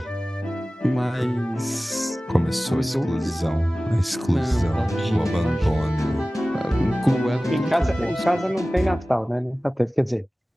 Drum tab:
CC |------|------|------|------|
HH |------|------|------|------|
SD |------|------|------|------|
BD |------|------|------|------|

CC |------|------|------|-----x|
HH |x-x-x-|x-x-x-|x-x-x-|x-x-x-|
SD |--o-o-|--o-o-|--o-o-|--o-o-|
BD |o-----|o-----|o-----|o----o|

CC |------|
HH |------|
SD |------|
BD |------|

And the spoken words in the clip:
Né? Mas. Começou, Começou a o exclusão, a exclusão, Não, o tadinha, abandono. imagina, Incluo ela em, Em tudo casa, que eu em casa não tem Natal, né? Nunca teve. Quer dizer,